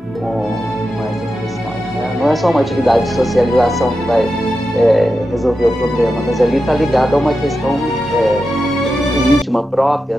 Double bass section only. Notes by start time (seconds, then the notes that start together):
Already playing: A1
1.32 A1
2.63 E1
3.91 A1
5.15 B1
6.39 B1
7.64 F#1
8.86 B1